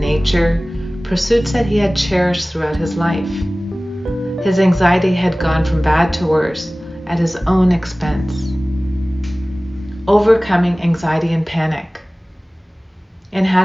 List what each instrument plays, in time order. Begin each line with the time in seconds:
0.04 upright bass F#1, tine electric piano E3 A3 C4 F#4
0.38 tine electric piano G#3 E4
0.59 tine electric piano A3 F#4, muted upright bass stroke
0.74 upright bass E1
1.40 upright bass B1, tine electric piano D#3 A3 C#4
2.08 upright bass D#2
2.72 upright bass E2, tine electric piano G3 D4
3.05 tine electric piano G3 B3 D4 E4
3.29 muted upright bass stroke
3.41 upright bass G2
3.72 tine electric piano B3 G4
4.05 upright bass B2, tine electric piano G3 B3 D4 B4
4.38 tine electric piano F4 D5
4.74 upright bass B1
5.39 upright bass C2, tine electric piano E3 A3 A#3 D4 E4 C5
5.95 muted upright bass stroke
6.08 upright bass E2
6.75 upright bass D2
7.41 upright bass A#1
8.02 tine electric piano G3 B3
8.08 upright bass C2, tine electric piano D4 E4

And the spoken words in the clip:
nature, pursuits that he had cherished throughout his life. His anxiety had gone from bad to worse at his own expense. Overcoming anxiety and panic. And how